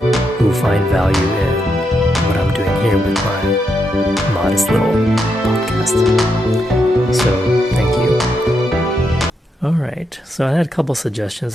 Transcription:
Already playing: F#3 B3 D4 F#4 A4 B4 D5 F#5 D6
0.02 B2
0.14 B1, clap
0.40 B2
0.65 E2 G3 B3 E4 G4 E5 G5 E6
0.90 E1
1.03 E1
1.15 E2, clap
1.41 E1 G4
1.66 E2 B4
1.91 E1
2.04 E1
2.16 E2, clap
2.42 E1
2.66 G1 G3 B3 D4 G4 B4 D5 D6
2.92 G2
3.05 G2
3.17 G1, clap
3.42 G2 B4
3.67 G1 D5
3.93 G2
4.05 G2
4.18 G1, clap
4.43 G2
4.68 A1 A3 C4 E4 A4 C5 E5 A5 E6
4.94 A2
5.06 A2
5.19 A1, clap
5.44 A2 G4
5.69 A1 F#4
5.94 A2
6.07 A2, clap
6.20 A1, clap
6.45 A2
6.70 B1 F#3 B3 D4 F#4 B4 D5 F#5 D6
6.95 B2
7.08 B2
7.20 B1, clap
7.45 B2 F#4
7.71 B1 A4
7.96 B2
8.09 B2
8.21 B1, clap
8.46 B2
8.71 E2 G3 B3 E4 G4 E5 G5 E6
8.97 E1
9.09 E1
9.22 E2, clap

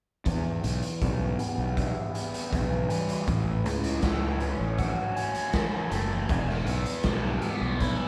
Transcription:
0.25 E2, kick, closed hi-hat
0.62 B1 E3, closed hi-hat
0.82 closed hi-hat
1.02 B1 G3, kick, closed hi-hat
1.37 B3, closed hi-hat
1.58 B1
1.75 E4, kick, closed hi-hat
2.13 B3, closed hi-hat
2.34 closed hi-hat
2.51 B1 E3, kick, closed hi-hat
2.89 E3 G3, closed hi-hat
3.09 closed hi-hat
3.27 A1 A2, kick, closed hi-hat
3.65 C#2 E3, closed hi-hat
3.84 closed hi-hat
4.02 C#2 A3, kick, snare, closed hi-hat
4.40 C#4, closed hi-hat
4.59 A1
4.78 F#4, kick, closed hi-hat
5.16 C#4, closed hi-hat
5.35 closed hi-hat
5.53 E3, kick, snare, closed hi-hat
5.90 F#1 A3, closed hi-hat
6.28 E1 E2, kick, closed hi-hat
6.49 snare
6.66 B1 E3, closed hi-hat
6.86 closed hi-hat
7.03 B1 G3, kick, snare, closed hi-hat
7.42 B3, closed hi-hat
7.61 B1
7.80 E4, kick, closed hi-hat

